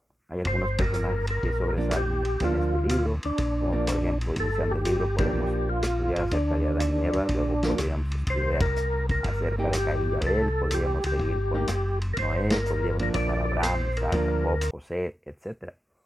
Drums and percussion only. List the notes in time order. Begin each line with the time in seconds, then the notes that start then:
0.45 kick, ride
0.78 kick, ride
0.93 hi-hat pedal
1.27 ride
1.43 kick
1.91 cross-stick, hi-hat pedal, ride
2.25 ride
2.40 kick, ride
2.89 hi-hat pedal, ride
3.23 ride
3.38 kick, ride
3.87 cross-stick, hi-hat pedal, ride
4.21 ride
4.36 kick, ride
4.85 hi-hat pedal, ride
5.18 kick, ride
5.83 cross-stick, hi-hat pedal, ride
6.16 ride
6.31 kick, ride
6.80 hi-hat pedal, ride
7.13 ride
7.29 kick, ride
7.63 snare, ride
7.78 cross-stick, hi-hat pedal, ride
8.12 ride
8.27 kick, ride
8.60 kick, ride
8.76 hi-hat pedal
9.09 kick, ride
9.24 kick, ride
9.73 cross-stick, hi-hat pedal, ride
10.22 kick, ride
10.71 hi-hat pedal, ride
11.04 ride
11.19 kick
11.68 cross-stick, hi-hat pedal, ride
12.02 ride
12.17 kick, ride
12.50 snare, ride
12.65 hi-hat pedal
12.99 ride
13.14 kick, ride
13.63 cross-stick, hi-hat pedal, ride
13.97 ride
14.12 kick, ride
14.61 hi-hat pedal, ride